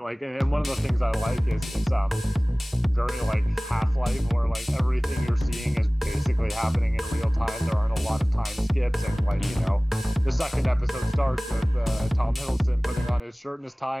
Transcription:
0.40 kick
0.53 analog synth bass A1
0.65 open hi-hat
0.77 analog synth bass A1
0.89 kick
1.14 analog synth bass A1, cross-stick, open hi-hat
1.26 analog synth bass A1, high conga
1.38 kick
1.51 analog synth bass A1, high conga
1.62 open hi-hat, high conga
1.75 analog synth bass A1
1.87 kick
2.11 analog synth bass A2, cross-stick, open hi-hat
2.24 analog synth bass A1
2.36 kick
2.48 analog synth bass B1
2.60 open hi-hat
2.73 analog synth bass B1
2.84 kick
3.09 analog synth bass A1, cross-stick, open hi-hat
3.21 analog synth bass A1
3.33 kick
3.46 analog synth bass A1
3.58 cross-stick, open hi-hat
3.70 analog synth bass A1
3.82 kick
4.06 analog synth bass A1, open hi-hat, high conga
4.19 analog synth bass A1
4.31 kick
4.43 analog synth bass D2
4.55 open hi-hat
4.68 analog synth bass D2
4.79 kick
5.04 analog synth bass D2, cross-stick, open hi-hat
5.16 analog synth bass D2, high conga
5.28 kick
5.41 analog synth bass D2, high conga
5.52 open hi-hat, high conga
5.65 analog synth bass D2
5.77 kick
6.01 analog synth bass D1, cross-stick, open hi-hat
6.14 analog synth bass D2
6.26 kick
6.38 analog synth bass E2
6.50 open hi-hat
6.63 analog synth bass E2
6.75 kick
6.99 analog synth bass D2, cross-stick, open hi-hat
7.11 analog synth bass D2, high conga
7.23 kick
7.36 analog synth bass E2
7.48 cross-stick, open hi-hat
7.60 analog synth bass E2
7.72 kick
7.96 analog synth bass D2, open hi-hat, high conga
8.09 analog synth bass D2
8.21 kick
8.34 analog synth bass A1
8.45 open hi-hat
8.58 analog synth bass A1
8.70 kick
8.94 analog synth bass A1, cross-stick, open hi-hat
9.07 analog synth bass A1, high conga
9.18 kick
9.31 analog synth bass A1, high conga
9.43 open hi-hat, high conga, low conga
9.56 analog synth bass A1, low conga
9.67 kick
9.92 analog synth bass A2, cross-stick, open hi-hat
10.04 analog synth bass A1
10.16 kick
10.29 analog synth bass B1
10.40 open hi-hat
10.53 analog synth bass B1
10.65 kick
10.89 analog synth bass A1, cross-stick, open hi-hat
11.02 analog synth bass A1
11.14 kick
11.26 analog synth bass A1
11.38 cross-stick, open hi-hat
11.51 analog synth bass A1
11.62 kick
11.86 analog synth bass A1, open hi-hat, high conga, low conga
11.99 analog synth bass A1, low conga
12.11 kick
12.24 analog synth bass B1
12.36 open hi-hat
12.48 analog synth bass B1
12.60 kick
12.84 analog synth bass B1, cross-stick, open hi-hat
12.97 analog synth bass B1, high conga
13.09 kick

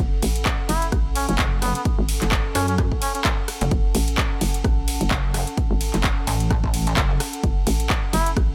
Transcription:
Already playing: ambient pad C#4 A4 F#5 B5
0.00 fm bass F#1
0.22 fm bass A1, open hi-hat, ride
0.36 closed hi-hat
0.45 kick, clap, closed hi-hat
0.67 fm bass F#1, muted trumpet E4, ambient pad A5, open hi-hat, ride
0.82 closed hi-hat
0.92 fm bass A1, kick, cross-stick, closed hi-hat
1.15 muted trumpet C#4, open hi-hat, ride
1.29 fm bass F#1, muted trumpet C#4, closed hi-hat
1.38 wobble bass F#1, kick, clap, closed hi-hat
1.62 muted trumpet B3, cross-stick, open hi-hat, ride
1.75 muted trumpet B3, closed hi-hat
1.85 kick, closed hi-hat
1.99 fm bass G#1
2.09 open hi-hat, ride
2.21 fm bass F#1, clap, closed hi-hat
2.31 kick, clap, closed hi-hat
2.55 wobble bass F#2, muted trumpet C#4, open hi-hat, ride
2.68 muted trumpet C#4, closed hi-hat
2.78 kick, cross-stick, closed hi-hat
2.92 kick
3.02 muted trumpet C#4, open hi-hat, ride
3.15 muted trumpet C#4, closed hi-hat
3.25 kick, clap, closed hi-hat
3.48 cross-stick, open hi-hat, ride
3.61 wobble bass F#1, closed hi-hat
3.71 fm bass F#1, kick, closed hi-hat
3.95 fm bass A1, open hi-hat, ride
4.08 closed hi-hat
4.18 kick, clap, closed hi-hat
4.41 fm bass F#1, open hi-hat, ride
4.54 closed hi-hat
4.64 fm bass A1, kick, cross-stick, closed hi-hat
4.88 open hi-hat, ride
5.01 fm bass F#1, closed hi-hat
5.11 wobble bass F#1, kick, clap, closed hi-hat
5.34 cross-stick, open hi-hat, ride
5.47 closed hi-hat
5.57 kick, closed hi-hat
5.71 fm bass G#1
5.81 open hi-hat, ride
5.94 fm bass F#1, clap, closed hi-hat
6.04 kick, clap, closed hi-hat
6.27 wobble bass A1, open hi-hat, ride
6.40 closed hi-hat
6.51 kick, cross-stick, closed hi-hat
6.64 wobble bass A1, kick
6.74 open hi-hat, ride
6.87 closed hi-hat
6.97 wobble bass F#1, kick, clap, closed hi-hat
7.20 cross-stick, open hi-hat, ride
7.33 closed hi-hat
7.44 fm bass F#1, kick, closed hi-hat
7.67 fm bass A1, open hi-hat, ride
7.80 closed hi-hat
7.90 kick, clap, closed hi-hat
8.11 fm bass F#1, muted trumpet E4, ambient pad G#5, open hi-hat, ride
8.26 closed hi-hat
8.37 fm bass A1, kick, cross-stick, closed hi-hat

